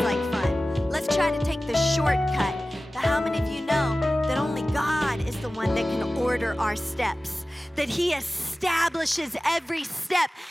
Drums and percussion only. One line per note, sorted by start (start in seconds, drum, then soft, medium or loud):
0.00 snare medium
0.10 snare loud
0.10 closed hi-hat medium
0.32 snare medium
0.32 closed hi-hat soft
0.43 kick medium
0.43 closed hi-hat medium
0.75 kick medium
0.75 closed hi-hat medium
0.95 closed hi-hat soft
1.09 snare medium
1.09 closed hi-hat medium
1.29 closed hi-hat soft
1.40 kick medium
1.40 closed hi-hat medium
1.62 closed hi-hat soft
1.73 closed hi-hat medium
1.95 closed hi-hat soft
2.06 kick medium
2.06 closed hi-hat medium
2.28 closed hi-hat soft
2.39 snare loud
2.39 closed hi-hat medium
2.59 closed hi-hat soft
2.71 snare soft
2.71 closed hi-hat medium
2.93 closed hi-hat soft
3.05 kick loud
3.05 closed hi-hat medium
3.37 kick medium
3.37 closed hi-hat medium
3.57 closed hi-hat soft
3.71 snare medium
3.71 closed hi-hat medium
3.91 closed hi-hat soft
4.02 closed hi-hat medium
4.23 closed hi-hat soft
4.35 closed hi-hat medium
4.57 closed hi-hat soft
4.68 kick medium
4.68 closed hi-hat medium
4.89 closed hi-hat soft
5.01 snare medium
5.01 closed hi-hat medium
5.20 kick medium
5.20 closed hi-hat soft
5.32 snare soft
5.32 closed hi-hat medium
5.54 closed hi-hat soft
5.66 kick medium
5.66 crash medium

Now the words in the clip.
like fun. Let's try to take the shortcut. But how many of you know that only God is the one that can order our steps? That He establishes every step